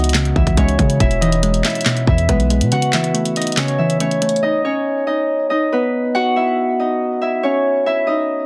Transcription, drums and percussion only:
0.04 closed hi-hat medium
0.09 closed hi-hat medium
0.14 snare loud
0.14 clap loud
0.14 closed hi-hat medium
0.25 closed hi-hat medium
0.36 kick loud
0.47 kick medium
0.47 closed hi-hat medium
0.57 kick medium
0.57 closed hi-hat medium
0.68 closed hi-hat soft
0.79 kick loud
0.79 closed hi-hat medium
0.90 closed hi-hat medium
1.00 kick loud
1.00 closed hi-hat medium
1.11 closed hi-hat medium
1.22 closed hi-hat medium
1.32 closed hi-hat medium
1.43 closed hi-hat loud
1.54 closed hi-hat medium
1.64 snare loud
1.64 clap medium
1.64 closed hi-hat soft
1.70 closed hi-hat medium
1.75 closed hi-hat medium
1.81 closed hi-hat medium
1.86 snare loud
1.86 clap loud
1.86 closed hi-hat medium
1.97 closed hi-hat medium
2.07 kick loud
2.18 closed hi-hat soft
2.29 kick medium
2.29 closed hi-hat medium
2.40 closed hi-hat soft
2.50 closed hi-hat medium
2.61 closed hi-hat medium
2.72 closed hi-hat medium
2.82 closed hi-hat medium
2.93 snare medium
2.93 clap medium
2.93 closed hi-hat medium
3.04 closed hi-hat medium
3.15 closed hi-hat medium
3.25 closed hi-hat medium
3.36 closed hi-hat medium
3.42 closed hi-hat medium
3.47 closed hi-hat medium
3.52 closed hi-hat medium
3.57 snare loud
3.57 clap medium
3.57 closed hi-hat medium
3.68 closed hi-hat medium
3.90 closed hi-hat soft
4.00 closed hi-hat medium
4.11 closed hi-hat soft
4.22 closed hi-hat medium
4.29 closed hi-hat medium
4.36 closed hi-hat soft

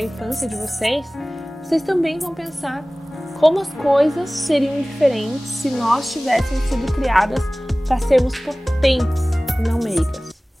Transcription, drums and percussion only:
6.39 kick loud
6.39 crash loud
6.39 shaker medium
6.55 shaker medium
6.72 closed hi-hat medium
6.72 shaker soft
6.88 kick medium
6.88 shaker medium
7.04 cross-stick loud
7.04 shaker medium
7.20 shaker medium
7.36 kick medium
7.36 cross-stick loud
7.36 closed hi-hat medium
7.36 shaker medium
7.53 shaker medium
7.69 kick loud
7.69 shaker medium
7.86 shaker medium
8.02 closed hi-hat medium
8.02 shaker medium
8.18 kick loud
8.18 cross-stick medium
8.18 shaker medium
8.34 clap medium
8.34 shaker medium
8.51 shaker medium
8.67 cross-stick medium
8.67 closed hi-hat loud
8.67 shaker medium
8.83 cross-stick loud
8.83 shaker medium
9.00 shaker medium
9.16 shaker medium
9.32 closed hi-hat medium
9.32 shaker medium
9.48 kick medium
9.48 shaker medium
9.65 cross-stick loud
9.65 shaker medium
9.81 shaker medium
9.97 kick loud
9.97 closed hi-hat medium
9.97 shaker medium
10.14 shaker medium

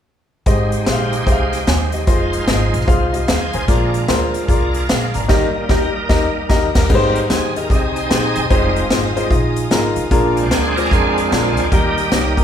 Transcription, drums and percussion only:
0.46 kick loud
0.46 closed hi-hat medium
0.72 closed hi-hat medium
0.86 snare loud
0.86 closed hi-hat medium
1.13 closed hi-hat medium
1.27 kick medium
1.27 closed hi-hat medium
1.53 snare soft
1.53 closed hi-hat medium
1.67 snare loud
1.67 closed hi-hat medium
1.92 closed hi-hat medium
2.07 kick loud
2.07 closed hi-hat medium
2.33 closed hi-hat medium
2.48 snare loud
2.48 closed hi-hat medium
2.74 closed hi-hat medium
2.81 snare soft
2.88 kick loud
2.88 closed hi-hat medium
3.14 closed hi-hat medium
3.28 snare loud
3.28 closed hi-hat medium
3.53 closed hi-hat medium
3.68 kick loud
3.68 closed hi-hat medium
3.94 closed hi-hat medium
4.08 snare loud
4.08 closed hi-hat medium
4.34 closed hi-hat medium
4.49 kick medium
4.49 closed hi-hat medium
4.74 closed hi-hat medium
4.89 snare loud
4.89 closed hi-hat medium
5.14 closed hi-hat medium
5.29 kick loud
5.29 snare loud
5.29 crash medium
5.69 kick medium
5.69 snare medium
6.09 kick medium
6.09 snare loud
6.50 kick medium
6.50 snare loud
6.75 kick loud
6.75 snare loud
6.75 crash medium
6.90 kick loud
6.90 crash medium
7.16 closed hi-hat medium
7.30 snare loud
7.30 closed hi-hat medium
7.56 closed hi-hat medium
7.70 kick loud
7.70 closed hi-hat medium
7.96 closed hi-hat medium
8.10 snare loud
8.10 closed hi-hat medium
8.35 closed hi-hat medium
8.50 kick loud
8.50 closed hi-hat medium
8.76 closed hi-hat medium
8.90 snare loud
8.90 closed hi-hat medium
9.17 closed hi-hat medium
9.31 kick medium
9.31 closed hi-hat medium
9.56 closed hi-hat medium
9.71 snare loud
9.71 closed hi-hat medium
9.96 closed hi-hat medium
10.11 kick loud
10.11 closed hi-hat medium
10.37 closed hi-hat medium
10.51 snare loud
10.51 closed hi-hat medium
10.77 closed hi-hat medium
10.85 snare soft
10.91 kick medium
10.91 closed hi-hat medium
11.18 closed hi-hat medium
11.32 snare loud
11.32 closed hi-hat medium
11.57 closed hi-hat medium
11.72 kick loud
11.72 closed hi-hat medium
11.98 closed hi-hat medium
12.12 snare loud
12.12 closed hi-hat medium
12.37 kick medium
12.37 closed hi-hat medium

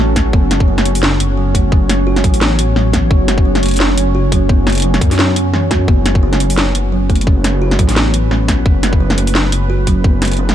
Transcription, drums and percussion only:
0.16 kick medium
0.16 snare medium
0.16 closed hi-hat medium
0.33 kick loud
0.51 snare medium
0.51 closed hi-hat medium
0.60 kick loud
0.78 snare medium
0.78 closed hi-hat soft
0.85 closed hi-hat medium
0.95 open hi-hat medium
1.03 snare loud
1.20 closed hi-hat medium
1.55 kick medium
1.55 closed hi-hat medium
1.72 kick loud
1.89 snare medium
1.89 closed hi-hat medium
2.16 snare medium
2.16 closed hi-hat soft
2.24 kick loud
2.24 closed hi-hat medium
2.34 open hi-hat medium
2.41 snare loud
2.59 closed hi-hat medium
2.76 snare medium
2.93 kick medium
2.93 snare medium
2.93 closed hi-hat medium
3.11 kick loud
3.28 snare medium
3.28 closed hi-hat medium
3.38 kick loud
3.55 snare medium
3.55 closed hi-hat soft
3.63 closed hi-hat medium
3.66 closed hi-hat medium
3.68 closed hi-hat soft
3.71 closed hi-hat soft
3.74 closed hi-hat soft
3.76 closed hi-hat soft
3.76 open hi-hat medium
3.78 snare loud
3.78 closed hi-hat soft
3.98 closed hi-hat medium
4.32 kick medium
4.32 closed hi-hat medium
4.49 kick loud
4.67 snare medium
4.67 closed hi-hat soft
4.70 closed hi-hat soft
4.72 closed hi-hat soft
4.75 closed hi-hat medium
4.78 closed hi-hat medium
4.80 closed hi-hat medium
4.82 closed hi-hat medium
4.94 snare medium
4.94 closed hi-hat soft
5.01 kick loud
5.01 closed hi-hat medium
5.11 snare soft
5.11 open hi-hat medium
5.19 snare loud
5.36 closed hi-hat medium
5.54 snare medium
5.71 kick medium
5.71 snare medium
5.71 closed hi-hat medium
5.88 kick loud
6.06 snare medium
6.06 closed hi-hat medium
6.15 kick loud
6.33 snare medium
6.33 closed hi-hat soft
6.40 closed hi-hat medium
6.50 open hi-hat medium
6.58 snare loud
6.75 closed hi-hat medium
7.10 kick medium
7.10 closed hi-hat soft
7.15 closed hi-hat soft
7.21 closed hi-hat soft
7.27 kick loud
7.44 snare medium
7.44 closed hi-hat medium
7.71 snare medium
7.71 closed hi-hat soft
7.79 kick loud
7.79 closed hi-hat medium
7.89 snare soft
7.89 open hi-hat medium
7.96 snare loud
8.14 closed hi-hat medium
8.31 snare medium
8.48 kick medium
8.48 snare medium
8.48 closed hi-hat medium
8.66 kick loud
8.83 snare medium
8.83 closed hi-hat medium
8.93 kick loud
9.10 snare medium
9.10 closed hi-hat soft
9.18 closed hi-hat medium
9.27 open hi-hat medium
9.35 snare loud
9.52 closed hi-hat medium
9.87 kick medium
9.87 closed hi-hat medium
10.04 kick loud
10.22 snare medium
10.22 closed hi-hat medium
10.25 closed hi-hat medium
10.28 closed hi-hat soft
10.31 closed hi-hat soft
10.33 closed hi-hat soft
10.37 closed hi-hat soft
10.49 snare medium
10.49 closed hi-hat soft

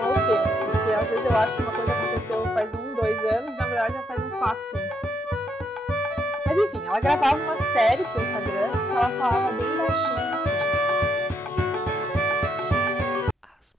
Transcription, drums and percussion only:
0.04 bodhran medium
0.10 bodhran soft
0.16 bodhran medium
0.33 bodhran medium
0.45 bodhran medium
0.53 bodhran soft
0.61 bodhran medium
0.74 bodhran medium
0.89 bodhran medium
1.01 bodhran medium
1.17 bodhran medium
1.24 bodhran soft
1.30 bodhran medium
1.47 bodhran medium
1.59 bodhran medium
1.67 bodhran soft
1.75 bodhran medium
1.87 bodhran medium
2.04 bodhran medium
2.17 bodhran medium
2.33 bodhran medium
2.39 bodhran soft
2.45 bodhran medium
2.61 bodhran medium
2.73 bodhran medium
3.02 bodhran medium
3.18 bodhran soft
3.31 bodhran medium
3.48 bodhran medium
3.60 bodhran medium
3.77 bodhran soft
3.89 bodhran medium
4.17 bodhran medium
4.46 bodhran medium
4.75 bodhran medium
4.91 bodhran soft
5.03 bodhran medium
5.32 bodhran medium
5.48 bodhran soft
5.60 bodhran medium
5.76 bodhran medium
5.89 bodhran medium
6.05 bodhran medium
6.18 bodhran medium
6.34 bodhran medium
6.46 bodhran medium
6.75 bodhran medium
6.91 bodhran soft
7.03 bodhran medium
7.31 bodhran medium
7.60 bodhran medium
7.76 bodhran soft
7.89 bodhran medium
8.05 bodhran medium
8.17 bodhran medium
8.34 bodhran soft
8.46 bodhran medium
8.74 bodhran medium
8.91 bodhran soft
9.03 bodhran medium
9.31 bodhran medium
9.48 bodhran soft
9.60 bodhran medium
9.89 bodhran medium
10.05 bodhran medium
10.17 bodhran medium
10.33 bodhran medium
10.46 bodhran medium
10.61 bodhran medium
10.73 bodhran medium
10.89 bodhran medium
11.02 bodhran medium
11.30 bodhran medium
11.46 bodhran medium
11.58 bodhran medium
11.74 bodhran medium
11.86 bodhran medium
12.15 bodhran medium
12.31 bodhran medium
12.43 bodhran medium
12.59 bodhran medium
12.71 bodhran medium
12.87 bodhran medium
12.99 bodhran medium

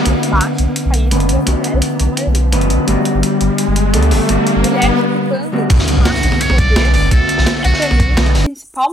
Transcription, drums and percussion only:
0.05 closed hi-hat medium
0.23 closed hi-hat medium
0.41 closed hi-hat medium
0.58 closed hi-hat medium
0.76 closed hi-hat medium
0.94 closed hi-hat medium
1.11 closed hi-hat medium
1.20 closed hi-hat soft
1.29 closed hi-hat medium
1.47 closed hi-hat medium
1.64 closed hi-hat medium
1.82 closed hi-hat medium
2.00 closed hi-hat medium
2.17 closed hi-hat medium
2.35 closed hi-hat medium
2.52 closed hi-hat medium
2.61 closed hi-hat soft
2.70 closed hi-hat medium
2.88 closed hi-hat medium
3.05 closed hi-hat medium
3.23 closed hi-hat medium
3.41 closed hi-hat medium
3.58 closed hi-hat medium
3.76 closed hi-hat medium
3.94 closed hi-hat medium
4.03 closed hi-hat soft
4.11 open hi-hat medium
4.29 closed hi-hat medium
4.47 closed hi-hat medium
4.64 closed hi-hat medium
4.82 closed hi-hat medium
5.70 kick loud
5.70 closed hi-hat loud
5.70 crash loud
5.70 ride medium
5.79 snare soft
5.88 closed hi-hat medium
5.88 ride medium
6.05 snare loud
6.05 closed hi-hat loud
6.05 open hi-hat medium
6.14 snare soft
6.23 closed hi-hat medium
6.23 ride medium
6.32 snare medium
6.41 closed hi-hat medium
6.41 ride medium
6.50 snare medium
6.58 kick loud
6.58 closed hi-hat medium
6.58 ride medium
6.76 snare loud
6.76 closed hi-hat medium
6.76 ride medium
6.85 closed hi-hat soft
6.94 open hi-hat medium
6.94 ride medium
7.11 kick loud
7.11 closed hi-hat medium
7.11 ride medium
7.29 closed hi-hat medium
7.29 ride medium
7.38 snare medium
7.46 snare loud
7.46 closed hi-hat loud
7.46 ride medium
7.64 closed hi-hat medium
7.64 ride medium
7.74 snare soft
7.82 closed hi-hat medium
7.82 ride medium
7.91 snare medium
8.00 kick loud
8.00 closed hi-hat medium
8.00 ride medium
8.17 snare loud
8.17 closed hi-hat medium
8.17 ride medium
8.26 snare soft
8.26 closed hi-hat soft
8.26 ride soft
8.35 snare medium
8.35 open hi-hat medium
8.35 ride medium

